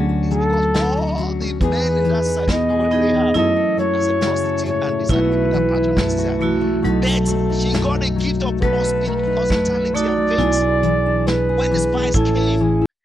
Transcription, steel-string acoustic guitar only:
0.00 0.73 D3 medium
0.00 0.30 C#4 medium
0.00 0.52 D4 medium
0.09 0.96 F#4 medium
0.31 1.16 F#3 medium
0.31 0.74 C#4 medium
0.53 1.57 D4 medium
0.75 1.56 D3 medium
0.75 1.40 C#4 medium
0.97 1.62 F#4 medium
1.17 1.56 F#3 medium
1.41 1.57 C#4 medium
1.61 3.11 E2 medium
1.61 2.04 B3 medium
1.61 2.25 D#4 medium
1.61 1.83 G#4 medium
1.84 2.69 G#4 medium
2.04 3.77 E3 medium
2.04 2.48 B3 medium
2.26 3.30 D#4 medium
2.48 3.36 B2 medium
2.48 3.31 B3 medium
2.70 3.30 G#4 medium
3.12 3.34 E2 medium
3.34 4.65 F#2 medium
3.34 3.78 A3 medium
3.34 4.00 E4 medium
3.34 3.56 A4 medium
3.57 4.43 A4 medium
3.77 5.13 F#3 medium
3.77 4.21 A3 medium
4.01 5.05 E4 medium
4.21 5.04 C#3 medium
4.21 5.10 A3 medium
4.43 5.11 A4 medium
4.66 4.86 G#2 medium
4.87 5.09 A2 medium
5.09 5.53 B2 medium
5.09 5.52 A3 medium
5.09 5.73 E4 medium
5.09 5.31 F#4 medium
5.32 6.17 F#4 medium
5.52 6.38 E3 medium
5.52 5.95 A3 soft
5.75 6.79 E4 medium
5.96 6.79 F#2 medium
5.96 6.60 A3 soft
6.19 8.62 F#4 medium
6.39 6.84 E3 medium
6.61 6.82 A3 medium
6.82 7.72 B2 medium
6.82 7.27 A3 medium
6.82 7.05 D#4 medium
7.06 7.49 D#4 medium
7.27 8.15 F#3 medium
7.27 7.71 A3 medium
7.50 7.94 D#4 medium
7.72 8.61 F#2 medium
7.72 8.39 A3 medium
7.95 8.61 D#4 medium
8.16 9.05 F#3 medium
8.40 8.61 A3 medium
8.61 9.50 B2 medium
8.61 9.05 A3 medium
8.61 9.26 D#4 medium
8.61 8.83 A4 medium
8.84 9.71 A4 medium
9.06 9.92 F#3 soft
9.06 9.48 A3 medium
9.27 10.33 D#4 medium
9.49 10.32 F#2 medium
9.49 10.16 A3 medium
9.73 10.33 A4 medium
9.93 10.32 F#3 medium
10.17 10.38 A3 medium
10.38 10.82 B2 medium
10.38 10.82 B3 medium
10.38 11.05 D4 medium
10.38 10.60 G#4 medium
10.61 11.48 G#4 medium
10.82 11.70 E3 medium
10.82 11.26 B3 medium
11.06 12.10 D4 medium
11.26 11.70 B2 medium
11.26 11.92 B3 medium
11.49 12.10 G#4 medium
11.71 12.58 E3 medium
11.93 12.09 B3 medium
12.15 12.86 A2 medium
12.15 12.59 C#4 medium
12.15 12.36 E4 medium
12.37 12.80 E4 medium
12.60 12.86 E3 medium
12.60 12.86 C#4 medium
12.81 12.86 E4 medium

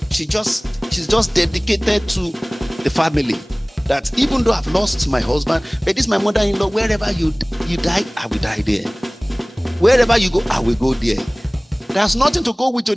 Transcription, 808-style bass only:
0.64 0.80 D1 loud
1.09 1.43 D1 loud
1.45 2.09 C2 medium
2.07 2.23 D1 loud
2.61 2.69 E1 medium
3.50 3.66 D1 loud
4.04 4.12 D1 medium
4.21 4.38 D1 medium
4.39 4.92 G1 loud
4.93 5.09 G1 loud
5.11 5.27 G1 medium
5.29 5.45 G1 loud
6.36 6.52 G1 loud
6.80 7.15 G1 loud
7.16 7.80 F1 medium
7.78 7.95 G1 loud
8.32 8.40 A1 medium
9.22 9.38 G1 loud
9.57 9.92 E2 loud
9.93 10.09 D1 loud
10.11 10.63 D1 loud
10.64 10.80 D1 loud
10.82 10.98 D1 loud
11.00 11.16 D1 loud
12.07 12.23 D1 loud

